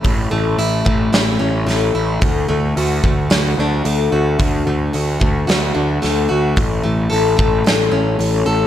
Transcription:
<<
  \new Staff \with { instrumentName = "Steel-string acoustic guitar" } { \time 4/4 \key a \major \tempo 4 = 110 <a, a cis' e'>8 a8 e'8 a8 e'8 cis'8 a8 e'8 | d8 a8 fis'8 a8 fis'8 d'8 a8 fis'8 | d8 a8 fis'8 a8 fis'8 d'8 a8 fis'8 | a,8 a8 a'8 a8 a'8 cis'8 a8 a'8 | }
  \new Staff \with { instrumentName = "Picked electric bass" } { \clef bass \time 4/4 \key a \major a,,8 a,,8 a,,8 a,,8 a,,8 a,,8 a,,8 a,,8 | d,8 d,8 d,8 d,8 d,8 d,8 d,8 d,8 | d,8 d,8 d,8 d,8 d,8 d,8 d,8 d,8 | a,,8 a,,8 a,,8 a,,8 a,,8 a,,8 a,,8 a,,8 | }
  \new DrumStaff \with { instrumentName = "Drums" } \drummode { \time 4/4 <hho bd>4 hho8 bd8 <hho sn>4 <hho sn>4 | <hho bd>4 hho8 bd8 <hho sn>4 hho4 | <hho bd>4 hho8 bd8 <hho sn>4 <hho sn>4 | <hho bd>4 hho8 bd8 <hho sn>4 hho4 | }
>>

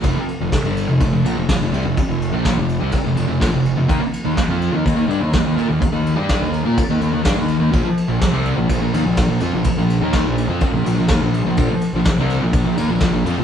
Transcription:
<<
  \new Staff \with { instrumentName = "Distorted electric guitar" } { \clef bass \time 4/4 \key bes \major \tempo 4 = 125 <f, c>16 r8 <f, c>16 r16 <g, d g>8 <f, c>16 <f, c>16 <f, c>16 <bes, f>16 <f, c>16 <f, c>16 <f, c>16 <c g>16 <f, c>16 | r16 <f, c>8 <bes, f bes>8 <f, c>8 <c g>16 r16 <f, c>16 <f, c>16 <f, c>16 <bes, f>16 <f, c>8 <f, c>16 | <ees bes>16 r8 <ees bes>16 r16 <f c' f'>8 <ees bes>16 <ees bes>16 <ees bes>16 <g d'>16 <ees bes>16 <ees bes>16 <ees bes>16 <bes f'>16 <ees bes>16 | r16 <ees bes>8 <g d' g'>8 <ees bes>8 <bes f'>16 r16 <ees bes>16 <ees bes>16 <ees bes>16 <g d'>16 <ees bes>8 <ees bes>16 |
<bes, f>16 r8 <bes, f>16 r16 <c g c'>8 <bes, f>16 <bes, f>16 <bes, f>16 <ees bes>16 <bes, f>16 <bes, f>16 <bes, f>16 <f c'>16 <bes, f>16 | r16 <bes, f>8 <ees bes ees'>8 <bes, f>8 <f c'>16 r16 <bes, f>16 <bes, f>16 <bes, f>16 <ees bes>16 <bes, f>8 <bes, f>16 | <bes, f>16 r8 <bes, f>16 r16 <c g c'>8 <bes, f>16 <bes, f>16 <bes, f>16 <ees bes>16 <bes, f>16 <bes, f>16 <bes, f>16 <f c'>16 <bes, f>16 | }
  \new Staff \with { instrumentName = "Picked electric bass" } { \clef bass \time 4/4 \key bes \major f,,16 r8 f,,16 r16 g,,8 f,,16 f,,16 f,,16 bes,,16 f,,16 f,,16 f,,16 c,16 f,,16 | r16 f,,8 bes,,8 f,,8 c,16 r16 f,,16 f,,16 f,,16 bes,,16 f,,8 f,,16 | ees,16 r8 ees,16 r16 f,8 ees,16 ees,16 ees,16 g,16 ees,16 ees,16 ees,16 bes,16 ees,16 | r16 ees,8 g,8 ees,8 bes,16 r16 ees,16 ees,16 ees,16 g,16 ees,8 ees,16 |
bes,,16 r8 bes,,16 r16 c,8 bes,,16 bes,,16 bes,,16 ees,16 bes,,16 bes,,16 bes,,16 f,16 bes,,16 | r16 bes,,8 ees,8 bes,,8 f,16 r16 bes,,16 bes,,16 bes,,16 ees,16 bes,,8 bes,,16 | bes,,16 r8 bes,,16 r16 c,8 bes,,16 bes,,16 bes,,16 ees,16 bes,,16 bes,,16 bes,,16 f,16 bes,,16 | }
  \new DrumStaff \with { instrumentName = "Drums" } \drummode { \time 4/4 <bd cymr>8 cymr8 <bd cymr sn>8 cymr8 <bd cymr>8 cymr8 <bd cymr sn>8 cymr8 | <bd cymr>8 cymr8 <bd cymr sn>8 cymr8 <bd cymr>8 cymr8 <bd cymr sn>8 cymr8 | <bd cymr>8 cymr8 <bd cymr sn>8 cymr8 <bd cymr>8 cymr8 <bd cymr sn>8 cymr8 | <bd cymr>8 cymr8 <bd cymr sn>8 cymr8 <bd cymr>8 cymr8 <bd cymr sn>8 cymr8 |
<cymc bd>8 cymr8 <bd cymr sn>8 cymr8 <bd cymr>8 cymr8 <bd cymr sn>8 cymr8 | <bd cymr>8 cymr8 <bd cymr sn>8 cymr8 <bd cymr>8 cymr8 <bd cymr sn>8 cymr8 | <bd cymr>8 cymr8 <bd cymr sn>8 cymr8 <bd cymr>8 cymr8 <bd cymr sn>8 cymr8 | }
>>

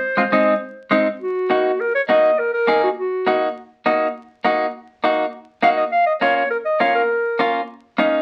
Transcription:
<<
  \new Staff \with { instrumentName = "Clarinet" } { \time 4/4 \key ees \dorian \tempo 4 = 204 c''2. r4 | ges'2 bes'8 des''8 ees''4 | bes'8 bes'4 ges'8 ges'4. r8 | r1 |
r2. f''8 ees''8 | f''8 ees''8 des''8 des''8 bes'8 ees''8 des''8 bes'8~ | bes'4. r2 r8 | }
  \new Staff \with { instrumentName = "Clean electric guitar" } { \time 4/4 \key ees \dorian r8 <aes c' f'>8 <aes c' ees'>8 r4. <aes c' ees'>8 r8 | r4 <bes ees' ges'>8 r4. <bes ees' ges'>8 r8 | r4 <bes ees' aes'>8 r4. <bes ees' ges'>8 r8 | r4 <bes ees' ges'>8 r4. <bes ees' ges'>8 r8 |
r4 <bes ees' ges'>8 r4. <bes ees' ges'>8 r8 | r4 <bes des' f'>8 r4. <bes des' f'>8 r8 | r4 <bes des' f'>8 r4. <bes des' ees'>8 r8 | }
>>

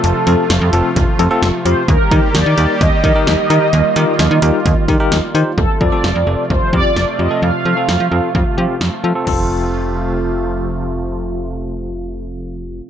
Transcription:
<<
  \new Staff \with { instrumentName = "Analog polysynth" } { \time 4/4 \key f \mixolydian \tempo 4 = 130 a'4. r2 c''8 | bes'4 d''4 ees''2~ | ees''2. r4 | a'8 d''4. c''8 d''4 ees''8 |
f''2. r4 | r1 | r1 | }
  \new Staff \with { instrumentName = "Tine electric piano" } { \time 4/4 \key f \mixolydian r8 <c' f' a'>16 r8. <c' f' a'>16 r8. <c' f' a'>16 <c' f' a'>16 r8 <c' f' g'>16 r16 | r8 <ees' g' bes'>16 r8. <ees' g' bes'>16 r8. <ees' g' bes'>16 <ees' g' bes'>16 r8 <ees' g' bes'>16 r16 | r8 <ees' g' bes'>16 r8. <ees' g' bes'>16 r8. <ees' g' bes'>16 <ees' g' bes'>16 r8 <ees' g' c''>16 r16 | r8 <c' f' a'>16 <c' f' a'>16 r8 <c' f' a'>16 r8. <c' f' g'>16 r8. <c' f' g'>16 <c' f' a'>16 |
r8 <c' f' a'>16 <c' f' a'>16 r8 <c' f' a'>16 r8. <c' f' g'>16 r8. <c' f' a'>16 <c' f' a'>16 | <c' f' a'>1~ | <c' f' a'>1 | }
  \new Staff \with { instrumentName = "Analog synth pad" } { \time 4/4 \key f \mixolydian << { f'1 | g'1 | f'1 | f'1~ |
f'1 | <c f a f'>1~ | <c f a f'>1 | } \\ { <c f a>1 | <ees g bes>1~ | <ees g bes>1 | <c f a>1~ |
<c f a>1 | r1 | r1 | } >> }
  \new Staff \with { instrumentName = "FM bass" } { \clef bass \time 4/4 \key f \mixolydian f,,16 r16 f,16 r16 f,,16 f,16 f,,16 r16 f,,16 r16 f,16 r16 f,,16 r16 f,16 r16 | ees,16 r16 ees16 r16 ees,16 ees16 ees,16 r16 ees,16 r16 ees16 r16 ees,16 r16 ees16 r16 | ees,16 r16 ees16 r16 ees,16 ees16 ees,16 r16 ees,16 r16 ees16 r16 ees,16 r16 ees16 r16 | f,,16 r16 f,16 r16 f,,16 f,16 f,,16 r16 f,,16 r16 f,16 r16 f,,16 r16 f,16 r16 |
f,16 r16 f16 r16 f,16 f16 f,16 r16 f,16 r16 f16 r16 f,16 r16 f16 r16 | f,,1~ | f,,1 | }
  \new DrumStaff \with { instrumentName = "Drums" } \drummode { \time 4/4 hh8 hh8 <hh sn>8 hh8 <hh bd>8 hh8 <hh sn>8 hh8 | <hh bd>8 <hh bd>8 <hh sn>8 hh8 <hh bd>8 <hh bd>8 <hh sn>8 hh8 | hh8 hh8 <hh sn>8 hh8 <hh bd>8 <hh bd>8 <hh sn>8 hh8 | bd8 bd8 sn4 bd8 bd8 sn4 |
r4 sn4 bd4 sn4 | <cymc bd>4 r4 r4 r4 | r4 r4 r4 r4 | }
>>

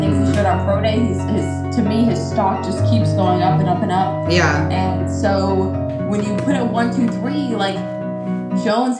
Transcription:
<<
  \new Staff \with { instrumentName = "Harp" } { \time 6/8 \key b \major \tempo 4. = 40 << { r8 ais''2~ ais''8 | r8 b''4 r8 ais''4 | r8 b''2~ b''8 | } \\ { e''16 fis'16 e''16 cis16 fis'16 <e'' ais''>16 fis''16 fis'16 <e'' ais''>16 cis16 fis'16 <e'' ais''>16 | dis''16 dis'16 dis''16 dis16 dis'16 <dis'' b''>16 e''16 fis'16 e''16 cis16 fis'16 <e'' ais''>16 | dis''16 fis'16 dis''16 fis16 fis'16 <dis'' b''>16 fis''16 fis'16 <dis'' b''>16 fis16 fis'16 <dis'' b''>16 | } >> }
  \new Staff \with { instrumentName = "Harp" } { \time 6/8 \key b \major fis,16 cis16 ais4. cis16 ais16 cis16 ais16 | gis,16 dis16 b16 dis'8 dis'16 fis,16 cis16 ais4 | b,16 fis16 b16 dis'8 dis'8 dis'16 fis16 b16 fis16 b16 | }
>>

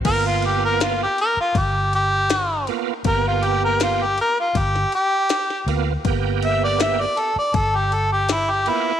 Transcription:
<<
  \new Staff \with { instrumentName = "Harmonica" } { \time 4/4 \key c \major \tempo 4 = 80 ais'16 f'16 g'16 ais'16 f'16 g'16 ais'16 f'16 g'8 g'4 r8 | ais'16 f'16 g'16 ais'16 f'16 g'16 ais'16 f'16 g'8 g'4 r8 | r8 e''16 d''16 e''16 d''16 a'16 d''16 a'16 g'16 a'16 g'16 e'16 g'16 e'8 | }
  \new Staff \with { instrumentName = "Tonewheel organ" } { \time 4/4 \key c \major <ais b f'>4. r2 <ais b f'>8 | <ais b g'>4. r2 <ais b f'>8 | <ais b g'>4. r2 <ais b f'>8 | }
  \new Staff \with { instrumentName = "Fingered electric bass" } { \clef bass \time 4/4 \key c \major g,,4.~ g,,16 r16 g,,2 | g,,2 g,,8 r4 d,8 | g,,4.~ g,,16 r16 g,,2 | }
  \new DrumStaff \with { instrumentName = "Drums" } \drummode { \time 4/4 <cymc bd cymr>8 cymr8 <cymr sn>8 cymr8 <bd cymr>8 cymr8 <cymr sn>8 cymr8 | <bd cymr>8 cymr8 <cymr sn>8 cymr8 <bd cymr>16 sn16 cymr8 <cymr sn>16 sn16 cymr8 | <bd cymr>8 cymr8 <cymr sn>8 cymr8 <bd cymr>8 cymr8 <cymr sn>8 cymr8 | }
>>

